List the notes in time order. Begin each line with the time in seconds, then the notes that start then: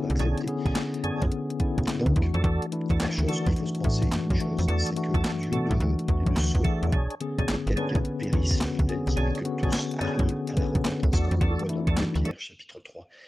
Already playing: D3 B3 C#4 E4 G#4 B4
0.10 C2, closed hi-hat
0.19 B1 D4 G#4 C#5, closed hi-hat
0.38 closed hi-hat
0.47 D3 B3 C#4 G#4, closed hi-hat
0.66 B1 D4 G#4 C#5, kick, closed hi-hat
0.75 snare, clap, closed hi-hat
0.94 closed hi-hat
1.03 F#2 D3 B3 C#4 D4 G#4 C#5, closed hi-hat
1.22 F#2, kick, closed hi-hat
1.32 closed hi-hat
1.50 closed hi-hat
1.59 B1 D3 B3 C#4 E4, kick, closed hi-hat
1.78 B1, kick, closed hi-hat
1.88 snare, clap, closed hi-hat
2.06 D2, kick, closed hi-hat
2.15 E2 E3 A3 D4 E4, kick, closed hi-hat
2.23 F#4
2.34 F2 F#4 A4 D5, closed hi-hat
2.44 E2 F#4 A4 D5, kick, closed hi-hat
2.62 closed hi-hat
2.72 E3 A3 D4 E4, closed hi-hat
2.90 E2 F#4 A4 D5, kick, closed hi-hat
3.00 D2, snare, clap, closed hi-hat
3.18 D2, closed hi-hat
3.28 E3 A3 D4 F#4 A4 D5, closed hi-hat
3.46 E2, kick, closed hi-hat
3.56 closed hi-hat
3.75 closed hi-hat
3.84 A2 E3 A3 D4 F#4, kick, closed hi-hat
4.02 kick, closed hi-hat
4.12 F#2, snare, clap, closed hi-hat
4.30 F#2, kick, closed hi-hat
4.40 E3 A3 D4 F#4, closed hi-hat
4.59 F2, closed hi-hat
4.68 E2 F#4 A4 D5, closed hi-hat
4.86 closed hi-hat
4.96 E3 A3 D4 F#4, closed hi-hat
5.14 E2 F#4 A4 D5, kick, closed hi-hat
5.24 snare, clap, closed hi-hat
5.43 closed hi-hat
5.52 A2 E3 A3 D4 F#4 A4 D5, closed hi-hat
5.71 A2, kick, closed hi-hat
5.80 D2, closed hi-hat
5.99 closed hi-hat
6.08 E2 E3 A3 D4 F#4, kick, closed hi-hat
6.26 F#2, kick, closed hi-hat
6.36 D2 F#5, snare, clap, closed hi-hat
6.55 E2, kick, closed hi-hat
6.64 E3 A3 D4 F#4 G#4 A4 D5 E5, kick, closed hi-hat
6.83 E2, closed hi-hat
6.92 B1 D4 G#4 C#5, kick, closed hi-hat
7.10 closed hi-hat
7.20 D3 B3 C#4 G#4, closed hi-hat
7.38 B1 D4 G#4 C#5, kick, closed hi-hat
7.48 G#1, snare, clap, closed hi-hat
7.67 G#1, closed hi-hat
7.76 D3 B3 C#4 D4 G#4 B4 C#5, closed hi-hat
7.95 B1, kick, closed hi-hat
8.05 closed hi-hat
8.23 closed hi-hat
8.32 E2 D3 B3 C#4 F#4, kick, closed hi-hat
8.51 kick, closed hi-hat
8.61 D2, snare, clap, closed hi-hat
8.79 D2, kick, closed hi-hat
8.88 D3 B3 C#4 G#4, closed hi-hat
9.07 C2, closed hi-hat
9.17 B1 D4 G#4 C#5, closed hi-hat
9.35 closed hi-hat
9.44 D3 B3 C#4 F#4, closed hi-hat
9.63 B1 D4 G#4 C#5, kick, closed hi-hat
9.73 snare, clap, closed hi-hat
9.91 closed hi-hat
10.00 F#2 D3 B3 C#4 D4 G#4 C#5, closed hi-hat
10.19 F#2, kick, closed hi-hat
10.29 closed hi-hat
10.47 closed hi-hat
10.56 B1 D3 B3 C#4 B4, kick, closed hi-hat
10.75 B1, kick, closed hi-hat
10.85 snare, clap, closed hi-hat
11.03 D2, kick, closed hi-hat
11.12 E2 E3 A3 D4 F#4 A4 D5, kick, closed hi-hat
11.31 F2, closed hi-hat
11.41 E2 F#4 A4 D5, kick, closed hi-hat
11.59 closed hi-hat
11.69 E3 A3 D4 E4, closed hi-hat
11.87 E2 F#4 A4 D5, kick, closed hi-hat
11.97 D2, snare, clap, closed hi-hat
12.15 D2, closed hi-hat
12.25 E3 A3 D4 F#4 A4 D5, closed hi-hat